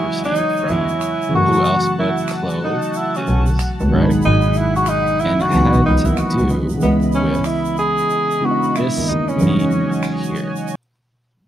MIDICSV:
0, 0, Header, 1, 6, 480
1, 0, Start_track
1, 0, Key_signature, 4, "minor"
1, 0, Tempo, 645161
1, 1225, Time_signature, 4, 2, 24, 8
1, 8002, End_track
2, 0, Start_track
2, 0, Title_t, "Analog synth pad"
2, 0, Program_c, 0, 89
2, 0, Note_on_c, 0, 66, 75
2, 0, Note_on_c, 0, 73, 65
2, 0, Note_on_c, 0, 75, 63
2, 0, Note_on_c, 0, 80, 83
2, 954, Note_off_c, 0, 75, 0
2, 966, Note_off_c, 0, 73, 0
2, 967, Note_off_c, 0, 80, 0
2, 989, Note_on_c, 0, 81, 84
2, 990, Note_on_c, 0, 78, 75
2, 2872, Note_off_c, 0, 66, 0
2, 2888, Note_off_c, 0, 78, 0
2, 2888, Note_off_c, 0, 81, 0
2, 2901, Note_on_c, 0, 83, 85
2, 2904, Note_on_c, 0, 78, 80
2, 2905, Note_on_c, 0, 68, 74
2, 4093, Note_off_c, 0, 68, 0
2, 4109, Note_on_c, 0, 52, 73
2, 4112, Note_on_c, 0, 75, 73
2, 5042, Note_off_c, 0, 83, 0
2, 5043, Note_off_c, 0, 78, 0
2, 5057, Note_off_c, 0, 52, 0
2, 5059, Note_off_c, 0, 75, 0
2, 5073, Note_on_c, 0, 75, 62
2, 5076, Note_on_c, 0, 64, 75
2, 5079, Note_on_c, 0, 83, 76
2, 6972, Note_off_c, 0, 64, 0
2, 6973, Note_off_c, 0, 83, 0
2, 6994, Note_on_c, 0, 80, 80
2, 6995, Note_on_c, 0, 73, 64
2, 6997, Note_on_c, 0, 66, 74
2, 8002, Note_off_c, 0, 66, 0
2, 8002, Note_off_c, 0, 73, 0
2, 8002, Note_off_c, 0, 75, 0
2, 8002, Note_off_c, 0, 80, 0
2, 8002, End_track
3, 0, Start_track
3, 0, Title_t, "Tenor saxophone"
3, 0, Program_c, 1, 66
3, 0, Note_on_c, 1, 64, 100
3, 181, Note_off_c, 1, 64, 0
3, 187, Note_on_c, 1, 63, 95
3, 523, Note_on_c, 1, 64, 99
3, 535, Note_off_c, 1, 63, 0
3, 994, Note_off_c, 1, 64, 0
3, 1007, Note_on_c, 1, 66, 108
3, 1447, Note_off_c, 1, 66, 0
3, 1484, Note_on_c, 1, 64, 88
3, 1744, Note_off_c, 1, 64, 0
3, 1965, Note_on_c, 1, 63, 85
3, 2212, Note_on_c, 1, 64, 86
3, 2223, Note_off_c, 1, 63, 0
3, 2357, Note_on_c, 1, 61, 74
3, 2368, Note_off_c, 1, 64, 0
3, 2585, Note_off_c, 1, 61, 0
3, 3164, Note_on_c, 1, 63, 98
3, 3404, Note_on_c, 1, 64, 95
3, 3415, Note_off_c, 1, 63, 0
3, 3539, Note_off_c, 1, 64, 0
3, 3543, Note_on_c, 1, 66, 110
3, 3637, Note_on_c, 1, 63, 107
3, 3648, Note_off_c, 1, 66, 0
3, 3875, Note_on_c, 1, 64, 97
3, 3886, Note_off_c, 1, 63, 0
3, 4027, Note_on_c, 1, 66, 102
3, 4038, Note_off_c, 1, 64, 0
3, 4352, Note_off_c, 1, 66, 0
3, 4358, Note_on_c, 1, 63, 86
3, 4508, Note_on_c, 1, 64, 81
3, 4519, Note_off_c, 1, 63, 0
3, 4600, Note_on_c, 1, 66, 83
3, 4611, Note_off_c, 1, 64, 0
3, 4833, Note_off_c, 1, 66, 0
3, 5076, Note_on_c, 1, 59, 80
3, 5182, Note_off_c, 1, 59, 0
3, 5318, Note_on_c, 1, 61, 89
3, 5546, Note_on_c, 1, 64, 94
3, 5558, Note_off_c, 1, 61, 0
3, 5786, Note_off_c, 1, 64, 0
3, 5794, Note_on_c, 1, 68, 102
3, 6289, Note_on_c, 1, 66, 91
3, 6300, Note_off_c, 1, 68, 0
3, 6522, Note_on_c, 1, 64, 93
3, 6533, Note_off_c, 1, 66, 0
3, 6763, Note_on_c, 1, 63, 85
3, 6774, Note_off_c, 1, 64, 0
3, 6908, Note_on_c, 1, 61, 82
3, 6919, Note_off_c, 1, 63, 0
3, 7621, Note_off_c, 1, 61, 0
3, 8002, End_track
4, 0, Start_track
4, 0, Title_t, "Tine electric piano"
4, 0, Program_c, 2, 4
4, 0, Control_c, 2, 64, 127
4, 0, Note_on_c, 2, 49, 59
4, 0, Note_on_c, 2, 52, 55
4, 0, Note_on_c, 2, 54, 60
4, 0, Note_on_c, 2, 56, 56
4, 0, Note_on_c, 2, 75, 70
4, 944, Note_off_c, 2, 49, 0
4, 949, Note_off_c, 2, 52, 0
4, 958, Note_off_c, 2, 54, 0
4, 961, Note_on_c, 2, 49, 65
4, 965, Note_off_c, 2, 56, 0
4, 972, Note_off_c, 2, 75, 0
4, 976, Note_on_c, 2, 52, 60
4, 992, Note_on_c, 2, 54, 60
4, 994, Control_c, 2, 64, 0
4, 1006, Note_on_c, 2, 57, 64
4, 1020, Note_on_c, 2, 66, 76
4, 1124, Control_c, 2, 64, 127
4, 2864, Note_off_c, 2, 49, 0
4, 2871, Note_off_c, 2, 52, 0
4, 2879, Note_off_c, 2, 54, 0
4, 2883, Note_on_c, 2, 47, 80
4, 2886, Note_off_c, 2, 57, 0
4, 2893, Note_off_c, 2, 66, 0
4, 2898, Note_on_c, 2, 51, 71
4, 2913, Note_on_c, 2, 54, 68
4, 2916, Control_c, 2, 64, 0
4, 2925, Note_on_c, 2, 56, 71
4, 2940, Note_on_c, 2, 62, 64
4, 2982, Note_off_c, 2, 62, 0
4, 2989, Note_on_c, 2, 63, 93
4, 3028, Control_c, 2, 64, 127
4, 4070, Note_off_c, 2, 47, 0
4, 4078, Note_off_c, 2, 51, 0
4, 4081, Note_on_c, 2, 49, 70
4, 4085, Note_off_c, 2, 54, 0
4, 4091, Note_off_c, 2, 56, 0
4, 4095, Note_on_c, 2, 52, 65
4, 4109, Note_on_c, 2, 54, 68
4, 4116, Control_c, 2, 64, 0
4, 4124, Note_off_c, 2, 63, 0
4, 4125, Note_on_c, 2, 59, 66
4, 4141, Note_on_c, 2, 63, 72
4, 4237, Control_c, 2, 64, 127
4, 5030, Note_off_c, 2, 49, 0
4, 5039, Note_on_c, 2, 49, 64
4, 5041, Note_off_c, 2, 52, 0
4, 5048, Note_off_c, 2, 54, 0
4, 5052, Note_on_c, 2, 52, 57
4, 5056, Note_off_c, 2, 59, 0
4, 5064, Note_off_c, 2, 63, 0
4, 5068, Note_on_c, 2, 56, 58
4, 5076, Control_c, 2, 64, 0
4, 5083, Note_on_c, 2, 59, 53
4, 5097, Note_on_c, 2, 75, 73
4, 5196, Control_c, 2, 64, 127
4, 6228, Note_off_c, 2, 49, 0
4, 6235, Note_off_c, 2, 52, 0
4, 6243, Note_off_c, 2, 56, 0
4, 6250, Note_off_c, 2, 59, 0
4, 6256, Note_on_c, 2, 49, 48
4, 6258, Note_off_c, 2, 75, 0
4, 6263, Note_on_c, 2, 64, 45
4, 6270, Note_on_c, 2, 56, 42
4, 6277, Note_on_c, 2, 59, 42
4, 6284, Note_on_c, 2, 62, 40
4, 6334, Note_on_c, 2, 75, 53
4, 6335, Note_off_c, 2, 62, 0
4, 6957, Note_off_c, 2, 49, 0
4, 6966, Note_on_c, 2, 49, 61
4, 6979, Note_on_c, 2, 52, 54
4, 6984, Note_off_c, 2, 64, 0
4, 6987, Note_off_c, 2, 56, 0
4, 6991, Note_off_c, 2, 59, 0
4, 6995, Control_c, 2, 64, 0
4, 6995, Note_on_c, 2, 54, 57
4, 7008, Note_on_c, 2, 55, 46
4, 7019, Note_off_c, 2, 75, 0
4, 7022, Note_on_c, 2, 63, 69
4, 7055, Note_on_c, 2, 56, 54
4, 7057, Note_off_c, 2, 55, 0
4, 7130, Control_c, 2, 64, 127
4, 8002, Note_off_c, 2, 49, 0
4, 8002, Note_off_c, 2, 52, 0
4, 8002, Note_off_c, 2, 54, 0
4, 8002, Note_off_c, 2, 56, 0
4, 8002, Note_off_c, 2, 63, 0
4, 8002, End_track
5, 0, Start_track
5, 0, Title_t, "Double bass"
5, 0, Program_c, 3, 43
5, 0, Note_on_c, 3, 40, 97
5, 152, Note_off_c, 3, 40, 0
5, 519, Note_on_c, 3, 40, 96
5, 818, Note_off_c, 3, 40, 0
5, 1001, Note_on_c, 3, 42, 88
5, 1862, Note_off_c, 3, 42, 0
5, 2443, Note_on_c, 3, 35, 102
5, 2624, Note_off_c, 3, 35, 0
5, 2835, Note_on_c, 3, 37, 96
5, 2898, Note_off_c, 3, 37, 0
5, 2925, Note_on_c, 3, 32, 89
5, 3105, Note_off_c, 3, 32, 0
5, 3165, Note_on_c, 3, 32, 123
5, 3994, Note_off_c, 3, 32, 0
5, 4122, Note_on_c, 3, 37, 103
5, 4232, Note_off_c, 3, 37, 0
5, 4270, Note_on_c, 3, 35, 85
5, 4335, Note_off_c, 3, 35, 0
5, 4363, Note_on_c, 3, 37, 98
5, 4473, Note_off_c, 3, 37, 0
5, 4515, Note_on_c, 3, 39, 92
5, 4578, Note_off_c, 3, 39, 0
5, 4604, Note_on_c, 3, 37, 49
5, 4706, Note_off_c, 3, 37, 0
5, 4750, Note_on_c, 3, 37, 87
5, 4815, Note_off_c, 3, 37, 0
5, 4845, Note_on_c, 3, 49, 79
5, 5025, Note_off_c, 3, 49, 0
5, 5085, Note_on_c, 3, 37, 100
5, 5915, Note_off_c, 3, 37, 0
5, 6677, Note_on_c, 3, 39, 84
5, 6739, Note_off_c, 3, 39, 0
5, 6768, Note_on_c, 3, 39, 81
5, 6947, Note_off_c, 3, 39, 0
5, 7004, Note_on_c, 3, 40, 100
5, 7834, Note_off_c, 3, 40, 0
5, 8002, End_track
6, 0, Start_track
6, 0, Title_t, "Drums"
6, 177, Note_on_c, 9, 82, 46
6, 251, Note_off_c, 9, 82, 0
6, 263, Note_on_c, 9, 82, 60
6, 337, Note_off_c, 9, 82, 0
6, 423, Note_on_c, 9, 82, 45
6, 497, Note_off_c, 9, 82, 0
6, 508, Note_on_c, 9, 82, 39
6, 582, Note_off_c, 9, 82, 0
6, 658, Note_on_c, 9, 82, 49
6, 732, Note_off_c, 9, 82, 0
6, 753, Note_on_c, 9, 26, 64
6, 753, Note_on_c, 9, 82, 64
6, 827, Note_off_c, 9, 26, 0
6, 827, Note_off_c, 9, 82, 0
6, 909, Note_on_c, 9, 82, 41
6, 983, Note_off_c, 9, 82, 0
6, 1136, Note_on_c, 9, 82, 45
6, 1210, Note_off_c, 9, 82, 0
6, 1223, Note_on_c, 9, 82, 68
6, 1298, Note_off_c, 9, 82, 0
6, 1375, Note_on_c, 9, 82, 47
6, 1450, Note_off_c, 9, 82, 0
6, 1617, Note_on_c, 9, 82, 42
6, 1692, Note_off_c, 9, 82, 0
6, 1695, Note_on_c, 9, 26, 66
6, 1695, Note_on_c, 9, 82, 61
6, 1770, Note_off_c, 9, 26, 0
6, 1770, Note_off_c, 9, 82, 0
6, 1853, Note_on_c, 9, 82, 48
6, 1928, Note_off_c, 9, 82, 0
6, 2098, Note_on_c, 9, 82, 47
6, 2173, Note_off_c, 9, 82, 0
6, 2184, Note_on_c, 9, 82, 63
6, 2258, Note_off_c, 9, 82, 0
6, 2345, Note_on_c, 9, 82, 51
6, 2419, Note_off_c, 9, 82, 0
6, 2432, Note_on_c, 9, 82, 40
6, 2506, Note_off_c, 9, 82, 0
6, 2577, Note_on_c, 9, 82, 50
6, 2652, Note_off_c, 9, 82, 0
6, 2672, Note_on_c, 9, 26, 66
6, 2672, Note_on_c, 9, 82, 59
6, 2746, Note_off_c, 9, 26, 0
6, 2746, Note_off_c, 9, 82, 0
6, 2826, Note_on_c, 9, 82, 44
6, 2901, Note_off_c, 9, 82, 0
6, 3056, Note_on_c, 9, 82, 52
6, 3130, Note_off_c, 9, 82, 0
6, 3138, Note_on_c, 9, 82, 62
6, 3213, Note_off_c, 9, 82, 0
6, 3285, Note_on_c, 9, 82, 41
6, 3359, Note_off_c, 9, 82, 0
6, 3375, Note_on_c, 9, 82, 51
6, 3450, Note_off_c, 9, 82, 0
6, 3541, Note_on_c, 9, 82, 45
6, 3615, Note_off_c, 9, 82, 0
6, 3617, Note_on_c, 9, 26, 63
6, 3617, Note_on_c, 9, 82, 72
6, 3692, Note_off_c, 9, 26, 0
6, 3692, Note_off_c, 9, 82, 0
6, 3772, Note_on_c, 9, 82, 48
6, 3846, Note_off_c, 9, 82, 0
6, 3863, Note_on_c, 9, 82, 41
6, 3938, Note_off_c, 9, 82, 0
6, 4016, Note_on_c, 9, 82, 46
6, 4091, Note_off_c, 9, 82, 0
6, 4103, Note_on_c, 9, 82, 67
6, 4177, Note_off_c, 9, 82, 0
6, 4264, Note_on_c, 9, 82, 51
6, 4338, Note_off_c, 9, 82, 0
6, 4500, Note_on_c, 9, 82, 52
6, 4574, Note_off_c, 9, 82, 0
6, 4591, Note_on_c, 9, 26, 61
6, 4591, Note_on_c, 9, 82, 57
6, 4666, Note_off_c, 9, 26, 0
6, 4666, Note_off_c, 9, 82, 0
6, 4748, Note_on_c, 9, 82, 44
6, 4822, Note_off_c, 9, 82, 0
6, 4828, Note_on_c, 9, 82, 45
6, 4903, Note_off_c, 9, 82, 0
6, 4979, Note_on_c, 9, 82, 52
6, 5053, Note_off_c, 9, 82, 0
6, 5064, Note_on_c, 9, 82, 63
6, 5138, Note_off_c, 9, 82, 0
6, 5218, Note_on_c, 9, 82, 40
6, 5293, Note_off_c, 9, 82, 0
6, 5299, Note_on_c, 9, 82, 51
6, 5373, Note_off_c, 9, 82, 0
6, 5460, Note_on_c, 9, 82, 43
6, 5534, Note_off_c, 9, 82, 0
6, 5537, Note_on_c, 9, 26, 55
6, 5537, Note_on_c, 9, 82, 64
6, 5612, Note_off_c, 9, 26, 0
6, 5612, Note_off_c, 9, 82, 0
6, 5691, Note_on_c, 9, 82, 44
6, 5766, Note_off_c, 9, 82, 0
6, 5781, Note_on_c, 9, 82, 41
6, 5856, Note_off_c, 9, 82, 0
6, 5936, Note_on_c, 9, 82, 47
6, 6010, Note_off_c, 9, 82, 0
6, 6025, Note_on_c, 9, 82, 58
6, 6099, Note_off_c, 9, 82, 0
6, 6182, Note_on_c, 9, 82, 47
6, 6256, Note_off_c, 9, 82, 0
6, 6418, Note_on_c, 9, 82, 43
6, 6493, Note_off_c, 9, 82, 0
6, 6515, Note_on_c, 9, 26, 52
6, 6515, Note_on_c, 9, 82, 59
6, 6590, Note_off_c, 9, 26, 0
6, 6590, Note_off_c, 9, 82, 0
6, 6672, Note_on_c, 9, 82, 38
6, 6747, Note_off_c, 9, 82, 0
6, 6907, Note_on_c, 9, 82, 46
6, 6981, Note_off_c, 9, 82, 0
6, 6990, Note_on_c, 9, 82, 65
6, 7064, Note_off_c, 9, 82, 0
6, 7136, Note_on_c, 9, 82, 41
6, 7211, Note_off_c, 9, 82, 0
6, 7224, Note_on_c, 9, 82, 46
6, 7298, Note_off_c, 9, 82, 0
6, 7383, Note_on_c, 9, 82, 40
6, 7457, Note_off_c, 9, 82, 0
6, 7460, Note_on_c, 9, 26, 65
6, 7460, Note_on_c, 9, 82, 62
6, 7535, Note_off_c, 9, 26, 0
6, 7535, Note_off_c, 9, 82, 0
6, 7614, Note_on_c, 9, 82, 48
6, 7688, Note_off_c, 9, 82, 0
6, 7703, Note_on_c, 9, 82, 35
6, 7777, Note_off_c, 9, 82, 0
6, 7856, Note_on_c, 9, 82, 45
6, 7931, Note_off_c, 9, 82, 0
6, 7943, Note_on_c, 9, 82, 54
6, 8002, Note_off_c, 9, 82, 0
6, 8002, End_track
0, 0, End_of_file